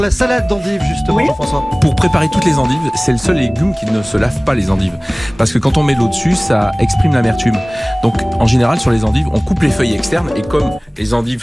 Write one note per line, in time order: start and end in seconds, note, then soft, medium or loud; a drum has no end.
0.00 0.15 E2 medium
0.19 0.83 E5 medium
0.19 snare loud
0.19 closed hi-hat medium
0.38 kick medium
0.49 closed hi-hat medium
0.80 1.22 D2 loud
0.80 1.12 F#5 medium
0.80 kick loud
0.80 closed hi-hat medium
1.10 1.24 A5 loud
1.10 closed hi-hat medium
1.30 closed hi-hat soft
1.39 2.27 B3 medium
1.39 2.28 D4 medium
1.39 2.29 A4 medium
1.39 2.29 C#5 medium
1.39 1.70 A5 loud
1.39 closed hi-hat medium
1.44 snare loud
1.60 muted upright bass stroke soft
1.71 2.24 F#2 loud
1.71 2.03 F#5 medium
1.71 kick medium
1.71 closed hi-hat medium
1.92 kick loud
2.01 2.32 A5 loud
2.01 closed hi-hat loud
2.22 closed hi-hat soft
2.31 2.59 D2 medium
2.31 2.56 B3 medium
2.31 2.56 D4 medium
2.31 2.57 A4 medium
2.31 2.57 C#5 medium
2.31 2.96 A5 loud
2.31 closed hi-hat medium
2.64 snare loud
2.64 closed hi-hat medium
2.94 3.08 F#5 medium
2.94 closed hi-hat medium
3.23 3.67 E2 loud
3.23 3.47 G3 medium
3.23 3.48 E4 medium
3.23 3.48 F#4 medium
3.23 3.49 D5 medium
3.23 5.04 E5 medium
3.23 kick loud
3.23 closed hi-hat medium
3.56 closed hi-hat medium
3.74 closed hi-hat soft
3.86 snare loud
3.86 closed hi-hat loud
4.04 muted upright bass stroke soft
4.17 4.68 D2 medium
4.17 snare soft
4.17 closed hi-hat medium
4.36 kick loud
4.36 closed hi-hat medium
4.47 closed hi-hat medium
4.67 snare soft
4.67 closed hi-hat soft
4.78 5.04 E2 medium
4.78 closed hi-hat medium
5.08 5.41 E3 medium
5.08 snare loud
5.08 closed hi-hat medium
5.39 5.65 E2 medium
5.39 closed hi-hat medium
5.70 6.11 E2 loud
5.70 6.63 G5 loud
5.70 kick loud
5.70 closed hi-hat medium
5.99 6.46 F#3 medium
5.99 6.45 G3 medium
5.99 6.46 E4 medium
5.99 6.47 D5 medium
5.99 closed hi-hat medium
6.19 closed hi-hat soft
6.31 snare loud
6.31 closed hi-hat loud
6.50 muted upright bass stroke soft
6.62 7.13 G2 loud
6.62 6.94 G5 medium
6.62 kick medium
6.62 closed hi-hat medium
6.81 kick loud
6.91 7.56 F#5 loud
6.91 closed hi-hat medium
7.12 closed hi-hat soft
7.21 7.49 E2 medium
7.21 7.45 G3 medium
7.21 7.46 E4 medium
7.21 7.47 F#4 medium
7.21 7.47 E5 medium
7.21 closed hi-hat medium
7.54 7.86 E5 medium
7.54 snare loud
7.54 closed hi-hat medium
7.84 8.04 F#5 medium
7.84 closed hi-hat medium
8.04 10.26 G5 medium
8.13 8.56 E2 loud
8.13 8.37 G3 medium
8.13 8.38 E4 medium
8.13 8.38 F#4 medium
8.13 8.39 D5 medium
8.13 kick loud
8.13 closed hi-hat medium
8.45 closed hi-hat medium
8.64 closed hi-hat soft
8.76 snare loud
8.76 closed hi-hat loud
8.95 muted upright bass stroke soft
9.06 9.58 D2 loud
9.06 closed hi-hat medium
9.36 closed hi-hat medium
9.56 kick medium
9.56 snare soft
9.56 closed hi-hat soft
9.66 9.94 E2 loud
9.66 10.55 F#3 medium
9.66 10.54 G3 medium
9.66 10.54 E4 medium
9.66 10.56 D5 medium
9.66 kick medium
9.66 closed hi-hat medium
9.98 snare loud
9.98 closed hi-hat medium
10.18 kick medium
10.27 10.56 B3 medium
10.27 10.64 D4 medium
10.27 10.59 A4 medium
10.27 10.59 C#5 loud
10.27 closed hi-hat medium
10.57 10.79 D2 medium
10.57 10.79 B3 medium
10.57 10.67 C#4 medium
10.57 10.79 A4 medium
10.57 10.79 C#5 medium
10.57 kick loud
10.57 closed hi-hat medium
10.62 10.79 D4 medium
10.62 10.79 F#5 medium